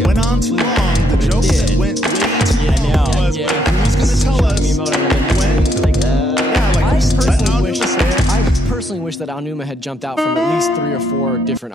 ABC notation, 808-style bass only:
X:1
M:4/4
L:1/16
Q:"Swing 16ths" 1/4=166
K:Fm
V:1 name="808-style bass" clef=bass
F,,,4 z4 F,,,4 F,,,4 | F,,,4 z6 z F,,,4- F,,, | G,,,4 z4 G,,,4 G,,,4 | G,,,4 z4 G,,, z G,,,4 z2 |
G,,,4 z4 G,,,4 G,,,4 | G,,,4 z4 G,,, z G,,,2 F,,,4 | z16 | z16 |]